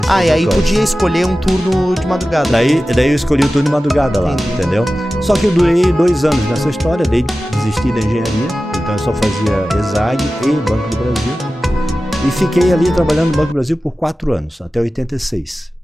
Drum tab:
CC |x-------|--------|--------|--------|
HH |xxxxxxxx|xxxxxxxx|xxxxxxxx|xxxxxxxx|
CB |-------x|-------x|-------x|---x-x-x|
SD |--o---o-|--o---o-|--o---o-|--o---o-|
T2 |--------|--------|--------|-------o|
BD |o------o|o---o---|o------o|o---oo--|

CC |--------|--------|--------|
HH |xxxxxxxx|xxxxxxxx|xxxxxxxx|
CB |-------x|-------x|-------x|
SD |--o---o-|--o---o-|--o---o-|
T2 |--------|--------|--------|
BD |o------o|o---o---|o------o|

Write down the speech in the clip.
Ah, e aí coisa. podia escolher um turno de madrugada. Daí, daí eu escolhi o turno de madrugada lá, Entendi. entendeu? Só que eu durei dois anos nessa história, daí desisti da engenharia, então eu só fazia ESAG e Banco do Brasil. Uhum, E fiquei ali trabalhando no Banco do Brasil por quatro anos, até 86.